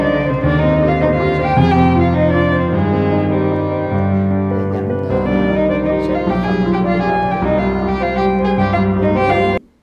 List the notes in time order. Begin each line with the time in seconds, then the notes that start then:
Already playing: C2 D#4 G4 C5
0.00 D3 D4 D5
0.04 D#5
0.25 C5
0.29 C3 C4 C5
0.43 D#2 D3 D4 D5
0.59 D#4 D#5
0.63 C4
0.82 G4
0.87 F4 F5
1.01 D#4 C5 D#5
1.15 F4 F5
1.20 G4
1.39 C5
1.44 G4 G5
1.56 F2 C3 G#4 G#5
1.71 G4 G5
1.76 C4
1.95 F4
2.00 F4 F5
2.14 D#4 C5 D#5
2.30 D4 F4 D5
2.53 C5
2.59 C4 C5
2.72 G2 D#3 G#3 G#4
2.93 C4
3.12 D#4
3.31 G3 G4 C5
3.52 D#4
3.71 C5
3.91 G2 D3
4.11 G3
4.30 D4
4.51 B4
4.71 G4
4.90 B4
5.10 C2 D#3 C4 C5
5.25 D4 D5
5.30 G3
5.50 D#4
5.56 D#4 D#5
5.69 D4 C5 D5
5.85 D#4 G4 D#5
6.08 C5
6.14 F4 F5
6.27 B1 F3 G4 G5
6.43 G#4 G#5
6.47 G3
6.66 F4
6.72 G4 G5
6.84 F4 D5 F5
7.01 G4 G#4 G#5
7.23 D5
7.30 G4 G5
7.42 C2 G3 D#4 D#5
7.58 G3 F4 F5
7.82 G4
7.88 G4 G5
8.00 F4 C5 F5
8.16 G4 G5
8.39 C5
8.45 G#4 G#5
8.57 G2 G4 G5
8.72 F4 F5
8.77 G3
8.96 G4
9.02 D#4 D#5
9.15 G4 C5 G5
9.30 F4 F5
9.34 G4
9.53 C5